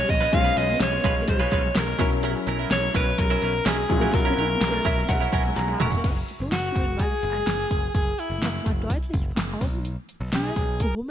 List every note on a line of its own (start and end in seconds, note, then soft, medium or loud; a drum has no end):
0.00 0.29 G#3 medium
0.00 0.29 C#4 medium
0.00 0.29 F4 medium
0.00 0.30 B4 medium
0.00 0.11 C#5 loud
0.09 0.26 A#1 medium
0.09 0.35 D#5 loud
0.09 muted clean electric guitar stroke soft
0.09 kick loud
0.09 open hi-hat medium
0.21 0.32 G#3 soft
0.21 0.32 C#4 medium
0.21 0.33 F4 medium
0.21 0.33 B4 medium
0.32 0.50 B1 loud
0.32 1.96 G#3 medium
0.32 1.96 C#4 medium
0.32 1.96 F4 medium
0.32 0.39 C5 medium
0.32 0.59 F5 loud
0.32 kick loud
0.32 closed hi-hat medium
0.32 cowbell medium
0.40 2.00 C#5 medium
0.44 0.55 G#3 medium
0.44 0.56 C#4 medium
0.44 0.56 F4 medium
0.44 0.57 B4 medium
0.56 0.74 B1 medium
0.56 0.69 G#3 medium
0.56 0.69 C#4 medium
0.56 0.68 F4 medium
0.56 0.67 B4 medium
0.56 0.81 D#5 loud
0.56 closed hi-hat medium
0.69 muted clean electric guitar stroke soft
0.80 0.98 B1 loud
0.80 1.26 C#5 loud
0.80 snare loud
0.80 closed hi-hat medium
0.80 tambourine medium
0.80 cowbell medium
0.92 muted clean electric guitar stroke soft
1.04 1.21 B1 loud
1.04 1.20 G#3 medium
1.04 1.16 C#4 medium
1.04 1.16 F4 medium
1.04 1.15 B4 medium
1.04 kick medium
1.04 closed hi-hat medium
1.16 muted clean electric guitar stroke soft
1.28 1.45 B1 loud
1.28 1.79 C#5 medium
1.28 muted clean electric guitar stroke soft
1.28 kick loud
1.28 closed hi-hat loud
1.28 cowbell medium
1.40 1.50 G#3 medium
1.40 1.51 C#4 medium
1.40 1.52 F4 medium
1.40 1.52 B4 medium
1.51 1.69 B1 loud
1.51 1.67 G#3 medium
1.51 1.63 C#4 medium
1.51 1.63 F4 medium
1.51 1.62 B4 medium
1.51 kick medium
1.51 closed hi-hat medium
1.64 muted clean electric guitar stroke soft
1.75 1.93 B1 loud
1.75 2.12 A#4 medium
1.75 snare loud
1.75 closed hi-hat medium
1.75 tambourine medium
1.75 cowbell medium
1.87 muted clean electric guitar stroke medium
1.98 2.34 B1 loud
1.98 3.86 F#3 medium
1.98 2.15 F#3 medium
1.98 3.86 C#4 medium
1.98 2.11 C#4 medium
1.98 3.86 E4 medium
1.98 2.11 E4 medium
1.98 2.10 A#4 medium
1.98 3.87 A#4 medium
1.98 kick loud
1.98 open hi-hat medium
2.11 muted clean electric guitar stroke soft
2.23 2.39 F#3 medium
2.23 2.35 C#4 medium
2.23 2.35 E4 loud
2.23 2.34 A#4 loud
2.23 closed hi-hat medium
2.23 cowbell medium
2.35 muted clean electric guitar stroke soft
2.47 2.64 B1 medium
2.47 2.59 F#3 medium
2.47 2.59 C#4 medium
2.47 2.58 E4 medium
2.47 2.58 A#4 medium
2.47 closed hi-hat medium
2.59 2.72 F#3 medium
2.59 2.72 C#4 medium
2.59 2.71 E4 medium
2.59 2.71 A#4 medium
2.71 2.88 B1 loud
2.71 2.94 C#5 loud
2.71 snare loud
2.71 closed hi-hat medium
2.71 tambourine medium
2.71 cowbell medium
2.83 muted clean electric guitar stroke soft
2.94 3.12 B1 loud
2.94 3.10 F#3 medium
2.94 3.07 C#4 medium
2.94 3.06 E4 loud
2.94 3.05 A#4 medium
2.94 3.20 B4 medium
2.94 kick medium
2.94 closed hi-hat medium
3.07 muted clean electric guitar stroke medium
3.18 3.36 B1 loud
3.18 3.69 A#4 loud
3.18 muted clean electric guitar stroke medium
3.18 kick medium
3.18 closed hi-hat loud
3.18 cowbell medium
3.30 3.41 F#3 medium
3.30 3.42 C#4 medium
3.30 3.42 E4 medium
3.30 3.43 A#4 medium
3.42 3.59 B1 loud
3.42 3.54 F#3 medium
3.42 3.54 C#4 medium
3.42 3.54 E4 medium
3.42 3.53 A#4 medium
3.42 closed hi-hat medium
3.54 muted clean electric guitar stroke soft
3.66 3.83 B1 loud
3.66 3.82 F#3 medium
3.66 3.78 C#4 loud
3.66 3.77 E4 loud
3.66 4.16 G#4 loud
3.66 3.77 A#4 loud
3.66 snare loud
3.66 closed hi-hat medium
3.66 tambourine medium
3.66 cowbell medium
3.78 muted clean electric guitar stroke soft
3.89 4.07 A#1 loud
3.89 5.76 F#3 medium
3.89 5.77 C#4 medium
3.89 5.77 E4 medium
3.89 3.96 F4 medium
3.89 muted clean electric guitar stroke soft
3.89 kick medium
3.89 open hi-hat medium
3.97 5.80 F#4 medium
4.01 4.12 F#3 medium
4.01 4.13 C#4 medium
4.01 4.13 E4 medium
4.01 4.13 A#4 medium
4.13 4.31 B1 loud
4.13 5.81 A#4 loud
4.13 muted clean electric guitar stroke soft
4.13 kick loud
4.13 closed hi-hat medium
4.13 cowbell medium
4.25 4.36 F#3 medium
4.25 4.37 C#4 medium
4.25 4.37 E4 medium
4.25 4.38 A#4 medium
4.37 4.55 B1 loud
4.37 4.50 F#3 medium
4.37 4.49 C#4 medium
4.37 4.49 E4 medium
4.37 4.48 A#4 medium
4.37 closed hi-hat medium
4.49 muted clean electric guitar stroke soft
4.61 4.78 B1 loud
4.61 snare loud
4.61 closed hi-hat medium
4.61 tambourine medium
4.61 cowbell medium
4.73 muted clean electric guitar stroke soft
4.85 5.02 B1 loud
4.85 5.01 F#3 medium
4.85 4.97 C#4 medium
4.85 4.96 E4 loud
4.85 4.96 A#4 medium
4.85 5.07 E5 medium
4.85 kick medium
4.85 closed hi-hat medium
4.97 muted clean electric guitar stroke soft
5.09 5.26 B1 loud
5.09 5.31 F#5 medium
5.09 muted clean electric guitar stroke soft
5.09 kick loud
5.09 closed hi-hat loud
5.09 cowbell medium
5.20 5.31 F#3 medium
5.20 5.32 C#4 medium
5.20 5.32 E4 medium
5.20 5.33 A#4 medium
5.32 5.50 B1 medium
5.32 5.48 F#3 medium
5.32 5.44 C#4 medium
5.32 5.44 E4 loud
5.32 5.43 A#4 medium
5.32 5.55 G#5 medium
5.32 kick medium
5.32 closed hi-hat medium
5.44 muted clean electric guitar stroke soft
5.56 5.74 B1 loud
5.56 5.79 A#5 medium
5.56 snare medium
5.56 closed hi-hat medium
5.56 cowbell medium
5.68 muted clean electric guitar stroke soft
5.80 5.98 E1 medium
5.80 5.96 F#3 medium
5.80 5.92 C#4 loud
5.80 5.91 E4 loud
5.80 5.91 A#4 loud
5.80 6.02 C#6 medium
5.80 closed hi-hat medium
5.80 mid tom loud
5.92 muted clean electric guitar stroke soft
5.92 floor tom medium
6.04 6.21 F#1 medium
6.04 kick loud
6.04 closed hi-hat medium
6.04 crash medium
6.28 closed hi-hat medium
6.40 6.49 F#1 medium
6.52 6.69 F#1 medium
6.52 7.01 F#4 medium
6.52 snare medium
6.52 closed hi-hat medium
6.76 7.01 F#1 medium
6.76 kick medium
6.76 closed hi-hat medium
6.99 7.94 G#4 loud
6.99 kick medium
6.99 closed hi-hat loud
7.23 7.40 F#1 loud
7.23 closed hi-hat medium
7.47 7.64 F#1 loud
7.47 snare loud
7.47 closed hi-hat medium
7.71 7.88 F#1 medium
7.71 kick medium
7.71 closed hi-hat medium
7.95 8.12 F#1 medium
7.95 8.21 G#4 medium
7.95 kick loud
7.95 closed hi-hat medium
8.19 8.66 E4 medium
8.19 closed hi-hat medium
8.30 8.39 F#1 medium
8.42 8.59 F#1 medium
8.42 snare loud
8.42 closed hi-hat medium
8.66 8.92 F#1 loud
8.66 kick medium
8.66 closed hi-hat medium
8.90 kick medium
8.90 closed hi-hat loud
9.14 9.31 F#1 loud
9.14 kick medium
9.14 closed hi-hat medium
9.37 9.54 F#1 loud
9.37 snare loud
9.37 closed hi-hat medium
9.61 9.96 B1 medium
9.61 kick loud
9.61 open hi-hat medium
9.85 closed hi-hat medium
10.09 closed hi-hat medium
10.21 10.29 B1 medium
10.32 10.50 B1 medium
10.32 10.84 G#4 medium
10.32 snare loud
10.32 closed hi-hat medium
10.56 10.82 B1 medium
10.56 kick medium
10.56 closed hi-hat medium
10.80 10.95 A#4 medium
10.80 kick medium
10.80 closed hi-hat loud